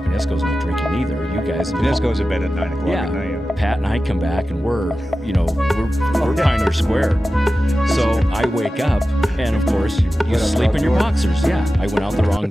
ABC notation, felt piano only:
X:1
M:4/4
L:1/16
Q:"Swing 16ths" 1/4=136
K:C#m
V:1 name="Felt piano"
[D,G,B,D]16 | [D,G,B,D]16- | [D,G,B,D]16 | z6 z [E,G,B,D] z4 z [G,B,DE]3- |
[G,B,DE]6- [G,B,DE] [E,G,B,D] z8 | z6 z [E,G,B,D] z4 z [G,B,DE]3- | [G,B,DE]6- [G,B,DE] [E,G,B,D] z4 z [E,G,B,D]3 |]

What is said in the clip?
Penisco's not drinking either. You guys, And and goes to bed at 9 o'clock yeah, at night, yeah. Pat and I come back and we're, you know, we're Oh, we're Pioneer Square. So I wake up and of course you, the sleep in your door. boxers. Yeah, I went out the wrong